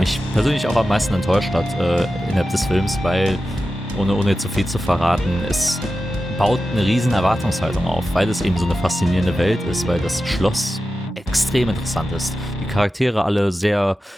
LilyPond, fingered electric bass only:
\new Staff \with { instrumentName = "Fingered electric bass" } { \clef bass \time 4/4 \key c \minor \tempo 4 = 94 c,,4 ees,,4 g,,4 bes,,4 | c,,4 ees,,4 g,,4 bes,,4 | f,,4 aes,,4 c,4 ees,4 | f,,4 aes,,4 c,4 bes,,4 |
c,,8 r4 c,,2~ c,,8 | }